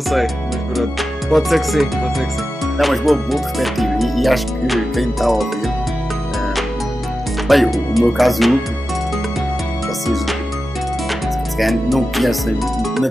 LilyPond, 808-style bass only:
\new Staff \with { instrumentName = "808-style bass" } { \clef bass \time 4/4 \key cis \minor \tempo 4 = 129 cis,2~ cis,8 cis,4. | cis,8 cis,8 r8 cis,2~ cis,8 | a,,2~ a,,8 a,,4 r8 | gis,,8 gis,,4 gis,,2 gis,,8 |
cis,2~ cis,8 cis,4. | cis,8 cis,8 r8 cis,2~ cis,8 | a,,2~ a,,8 a,,4 r8 | }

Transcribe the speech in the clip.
sei, mas pronto. Pode ser que sim, pode ser que sim. Não, mas boa, boa perspectiva. E, e acho que quem está a ouvir. Um, bem, o, o, meu caso e o Hugo, vocês se calhar não conhecem na